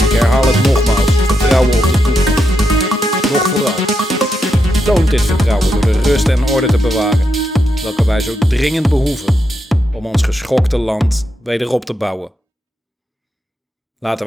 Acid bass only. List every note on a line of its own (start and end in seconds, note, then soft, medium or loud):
0.00 0.04 G#3 loud
0.11 0.15 G#3 medium
0.22 0.28 F#3 medium
0.32 0.36 G#3 loud
0.43 0.47 G#3 medium
0.54 0.61 F#3 medium
0.65 0.69 G#3 loud
0.76 0.80 G#3 medium
0.86 0.93 F#3 medium
0.97 1.01 G#3 loud
1.08 1.12 G#3 medium
1.19 1.25 F#3 medium
1.30 1.34 G#3 loud
1.40 1.44 G#3 medium
1.51 1.58 F#3 medium
1.62 1.66 G#3 loud
1.73 1.77 G#3 medium
1.83 1.90 F#3 medium
1.94 1.98 G#3 loud
2.05 2.09 G#3 medium
2.16 2.22 F#3 medium
2.27 2.31 G#3 loud
2.37 2.41 G#3 medium
2.48 2.55 F#3 medium
2.59 2.63 G#3 loud
2.70 2.74 G#3 medium
2.81 2.87 F#3 medium
2.91 2.95 G#3 loud
3.02 3.06 G#3 medium
3.13 3.20 F#3 medium
3.24 3.28 G#3 loud
3.35 3.39 G#3 medium
3.45 3.52 F#3 medium
3.56 3.60 G#3 loud
3.67 3.71 G#3 medium
3.78 3.84 F#3 medium
3.89 3.93 G#3 loud
3.99 4.03 G#3 medium
4.10 4.17 F#3 medium
4.21 4.25 G#3 loud
4.32 4.36 G#3 medium
4.42 4.49 F#3 medium
4.53 4.57 G#3 medium
4.64 4.71 F#3 medium
4.75 4.79 G#3 loud
4.86 4.90 G#3 medium
4.96 5.03 F#3 medium
5.07 5.11 G#3 loud
5.18 5.22 G#3 medium
5.29 5.35 F#3 medium
5.40 5.44 G#3 loud
5.50 5.54 G#3 medium
5.61 5.68 F#3 medium
5.72 5.76 G#3 loud
5.83 5.87 G#3 medium
5.94 6.00 F#3 medium
6.04 6.08 G#3 loud
6.15 6.19 G#3 medium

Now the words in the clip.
ik herhaal het nogmaals, vertrouwen op de toekomst. Doch vooral, toont dit vertrouwen door de rust en orde te bewaren, welke wij zo dringend behoeven om ons geschokte land wederop te bouwen. Laten